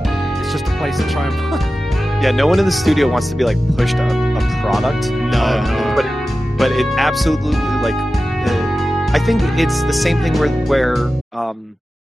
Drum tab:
CC |x-----|------|------|------|
HH |-xxxxx|xxxxxx|xxxxxx|xxxxxx|
SD |---o--|---o--|---o--|--oo--|
BD |o-o--o|o-----|o-o--o|o----o|

CC |------|------|
HH |xxxxxx|xxxxxx|
SD |---o--|--oo--|
BD |o-o--o|o-----|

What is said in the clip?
it's just a place to try and. Yeah. No one in the studio wants to be like pushed a, a product, no, oh no. no! but it- but it absolutely like. Uh, I think it's the same thing where where um